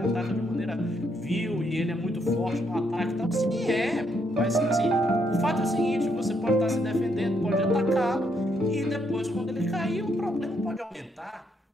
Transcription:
<<
  \new Staff \with { instrumentName = "Felt piano" } { \time 3/4 \key bes \major \tempo 4 = 83 bes'2 r4 | bes'4. c''8 bes'4 | d''16 ees''16 f''16 g''16 f''4. r8 | c''4. d''16 bes'16 c''4 |
a'2 r4 | }
  \new Staff \with { instrumentName = "Felt piano" } { \time 3/4 \key bes \major \tuplet 3/2 { bes,8 a8 d'8 f8 d'8 f8 ees8 f8 a8 } | \tuplet 3/2 { bes,8 d'8 f'8 a8 f8 a8 f'8 d'8 a8 } | \tuplet 3/2 { bes,8 d'8 f'8 a8 f8 a8 f'8 d'8 a8 } | \tuplet 3/2 { a,8 c'8 f'8 g8 f8 g8 f'8 c'8 g8 } |
\tuplet 3/2 { a,8 d'8 f'8 a8 f8 a8 f'8 d'8 a8 } | }
>>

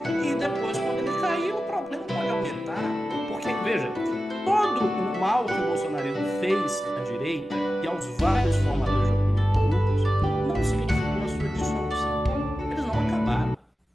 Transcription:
<<
  \new Staff \with { instrumentName = "Mandolin" } { \time 4/4 \key g \major \tempo 4 = 88 fis''16 r8 e''16 r8 d''4 r8 c''8. r16 | r8 c''16 r16 d''16 r8 b'16 r16 c''16 r16 d''16 r8 e''16 r16 | fis''16 r8 e''16 r8 d''4 r8 b'8. r16 | r8 b'16 r16 d''16 r8 a'16 r16 b'16 r16 d''16 r8 e''16 r16 |
fis''16 r8 e''16 r8 d''4 r8 b'8. r16 | }
  \new Staff \with { instrumentName = "Nylon-string guitar" } { \time 4/4 \key g \major e'8 g'8 g'4 r2 | e'8 d'8 fis'8. e'8. fis'8 fis'4 | g'4 d'2~ d'8 r8 | e'4 d'4 a'4 g'4 |
fis'4 fis'4 d'4. r8 | }
  \new Staff \with { instrumentName = "Twelve-string acoustic guitar" } { \time 4/4 \key g \major <c e g c' e' b'>8 <g c' e' b'>8 <c e g c' e' b'>8 <g c' e' b'>8 <g c' e' b'>4 <c e g c' e' b'>8 <g c' e' b'>8 | <d a c' fis' a'>8 <c' fis' a'>8 <d a c' fis' a'>8 <c' fis' a'>8 <a c' fis' a'>4 <d a c' fis' a'>8 <c' fis' a'>8 | <g d' b'>8 <d' b'>8 <g d' fis' b'>8 <d' fis' b'>8 <g d' fis' b'>4 <g d' fis' b'>8 <d' fis' b'>8 | <g d' g' b'>8 <d' g' b'>8 <g d' g' b'>4. <d' g' b'>8 <g d' g' b'>8 <d' g' b'>8 |
<d a d' fis' a'>8 <d' fis' a'>8 <a d' fis' a'>4. <d' fis' a'>8 <a d' fis' a'>8 <d' fis' a'>8 | }
  \new Staff \with { instrumentName = "Fretless electric bass" } { \clef bass \time 4/4 \key g \major r1 | r1 | r1 | g,,8. g,,16 g,,2 d,8 a,,8 |
d,8. d,16 d,2 a,8 b,,8 | }
  \new DrumStaff \with { instrumentName = "Drums" } \drummode { \time 4/4 r4 r4 r4 r4 | r4 r4 r4 r4 | r4 r4 r4 r4 | <cymc bd>4 r4 bd4 r4 |
bd4 r4 bd4 r4 | }
>>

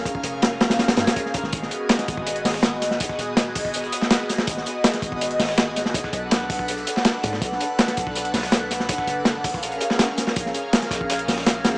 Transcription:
<<
  \new Staff \with { instrumentName = "808-style bass" } { \clef bass \time 4/4 \key gis \dorian \tempo 4 = 163 r8 eis,,4 ais,,4 g,16 r4 gis,,16 | gis,,8 r4 gis,,4 gis,,4. | r8 dis,,4 gis,,4 r4. | gis,,8 r4 gis,,4 gis,,4. |
r8 b,,4 b,,4 r4 gis,8 | b,,8 r4 b,,4 b,,4. | r8 fis,,4 ais,,4 r4. | ais,,8 r4 ais,,4 ais,,4. | }
  \new DrumStaff \with { instrumentName = "Drums" } \drummode { \time 4/4 <hh bd>16 bd16 hh8 <hh sn>8 <hh sn>16 <hh sn>16 <hh sn>16 <hh sn>16 <hh sn>16 <hh sn>16 <hh bd>16 sn16 <hh bd>16 sn16 | <hh bd tamb>16 sn16 <hh tamb>8 <hh sn tamb>16 <hh sn>16 <hh bd tamb>16 bd16 <hh tamb>16 hh16 <hho sn tamb>16 sn16 <hh sn tamb>8 <hh sn tamb>16 sn16 | <hh bd tamb>16 <bd sn>16 <hh tamb>8 <hh sn tamb>8 <hh hho bd>16 bd16 <hh tamb>16 hh16 <hh tamb>16 sn16 <hh sn tamb>16 sn16 <hh sn tamb>16 sn16 | <hh bd tamb>16 sn16 <hh tamb>8 <hh sn tamb>16 <hh sn>16 <hh bd tamb>16 bd16 <hh tamb>16 hh16 <hho sn tamb>16 sn16 <hh sn tamb>8 <hh sn tamb>16 sn16 |
<hh bd tamb>16 <bd sn>16 <hh tamb>8 <hh sn tamb>8 <hh hho bd>16 bd16 <hh tamb>16 hh16 <hh tamb>16 sn16 <hh sn tamb>16 sn16 <hh bd tamb>16 sn16 | <hh bd tamb>16 sn16 <hh tamb>8 <hh sn tamb>16 <hh sn>16 <hh bd tamb>16 bd16 <hh tamb>16 hh16 <hho sn tamb>16 sn16 <hh sn tamb>8 <hh sn tamb>16 sn16 | <hh bd tamb>16 <bd sn>16 <hh tamb>8 <hh sn tamb>8 <hh hho bd>16 bd16 <hh tamb>16 hh16 <hh tamb>16 sn16 <hh sn tamb>16 sn16 <hh sn tamb>16 sn16 | <hh bd tamb>16 sn16 <hh tamb>8 <hh sn tamb>16 <hh sn>16 <hh bd sn tamb>16 bd16 <hh sn tamb>16 hh16 <hho sn tamb>16 sn16 <hh sn tamb>8 <hh sn tamb>16 sn16 | }
>>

